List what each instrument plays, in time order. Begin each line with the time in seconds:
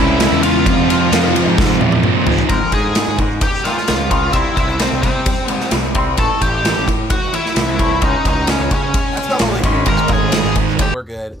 Already playing: picked electric bass C2, distorted electric guitar C#3 G#3 C#4 E4, overdriven electric guitar C#3 G#3 C#4, lead electric guitar E4 E5
0.00 distorted electric guitar C#3 G#3 C#4
0.19 distorted electric guitar C#3 G#3 C#4 E4, snare, ride
0.32 picked electric bass E2
0.43 distorted electric guitar C#3 G#3 C#4 E4, lead electric guitar F4 F5, ride
0.65 picked electric bass F2, distorted electric guitar F2 C3 F3 G#3 C4 F4, kick, ride
0.88 distorted electric guitar F2 F3 G#3 C4 F4, ride
0.92 distorted electric guitar C3 F3
1.12 picked electric bass F2, distorted electric guitar F2 C3 F3 G#3 C4 F4, snare, ride
1.34 distorted electric guitar F2 C3 F3 G#3 C4 F4, ride
1.39 distorted electric guitar F3
1.47 picked electric bass G#2
1.57 distorted electric guitar F2 C3 F3 G#3 C4 F4, kick, snare
1.62 distorted electric guitar F3
1.81 picked electric bass E2, distorted electric guitar F2 C3 F3 G#3 C4 F4, high tom
1.92 high tom
2.03 distorted electric guitar F2 C3 F3 G#3 C4 F4, picked electric bass A#2, mid tom
2.26 distorted electric guitar F2 C3 F3 G#3 C4 F4, picked electric bass G#2, floor tom
2.38 floor tom
2.49 picked electric bass G#2, clean electric guitar G#2 D#3 G#3, lead electric guitar A#4 A#5, kick, ride
2.72 picked electric bass G#2, clean electric guitar G#2 D#3, lead electric guitar G#4 G#5, kick, ride
2.95 clean electric guitar G#2 D#3, snare, ride
3.08 picked electric bass G#2
3.18 picked electric bass G#2, clean electric guitar G#2 D#3, kick, ride
3.41 clean electric guitar G#2 D#3, lead electric guitar G4 G5, kick, ride
3.64 clean electric guitar G#2 D#3, lead electric guitar F4 F5, snare, ride
3.77 snare
3.88 picked electric bass C#2, clean electric guitar G#2 D#3, snare, ride
4.10 clean electric guitar G#2 D#3 G#3, kick, ride
4.33 picked electric bass C2, clean electric guitar C3 G3 C4, lead electric guitar E4 E5, kick, ride
4.56 picked electric bass C2, clean electric guitar C3 G3, lead electric guitar E4 E5, kick, ride
4.79 clean electric guitar C3 G3, lead electric guitar C4 C5, snare, ride
4.92 picked electric bass C2
5.02 picked electric bass C3, clean electric guitar C3 G3, lead electric guitar C4 C5, kick, ride
5.26 clean electric guitar C3 G3, kick, ride
5.48 clean electric guitar C3 G3, lead electric guitar A#4, ride
5.60 snare
5.71 picked electric bass C2, clean electric guitar C3 G3, snare, ride
5.95 clean electric guitar C3 G3 C4, kick, ride
6.17 picked electric bass A1, clean electric guitar A2 E3 A3, lead electric guitar A4 A5, kick, ride
6.41 picked electric bass A1, clean electric guitar A2 E3, lead electric guitar G4 G5, kick, ride
6.64 clean electric guitar A2 E3, snare, ride
6.78 picked electric bass A1
6.87 clean electric guitar A2 E3, picked electric bass A2, kick, ride
7.10 clean electric guitar A2 E3, lead electric guitar F#4 F#5, kick, ride
7.33 clean electric guitar A2 E3, lead electric guitar E4 E5, ride
7.46 snare
7.56 picked electric bass C2, clean electric guitar A2 E3, snare, ride
7.79 clean electric guitar A2 E3 A3, kick, ride
8.01 picked electric bass C#2, clean electric guitar C#3 G#3 C#4, lead electric guitar D#4 D#5, kick, ride
8.25 picked electric bass C#2, clean electric guitar C#3 G#3, kick, ride
8.29 lead electric guitar D#4 D#5
8.47 clean electric guitar C#3 G#3, lead electric guitar C#4 C#5, snare, ride
8.60 picked electric bass C#2
8.71 clean electric guitar C#3 G#3, picked electric bass C#3, lead electric guitar C#4 C#5, kick, ride
8.94 clean electric guitar C#3 G#3, kick, ride
9.17 clean electric guitar C#3 G#3, ride
9.29 snare
9.39 picked electric bass A#1, clean electric guitar C#3 G#3, snare, ride
9.63 picked electric bass G#1, clean electric guitar C#3 G#3 C#4, kick, ride
9.86 picked electric bass G#1, clean electric guitar G#2 D#3 G#3, distorted electric guitar G#2 D#3, lead electric guitar A#4 A#5, kick, ride
9.90 distorted electric guitar G#3
10.08 picked electric bass G#1, clean electric guitar G#2 D#3, kick, ride
10.12 lead electric guitar G#4 G#5
10.32 clean electric guitar G#2 D#3, snare, ride
10.44 picked electric bass G#1
10.56 picked electric bass G#2, clean electric guitar G#2 D#3, kick, ride
10.79 distorted electric guitar G#2 D#3 G#3, clean electric guitar G#2 D#3, lead electric guitar G4 G5, kick, ride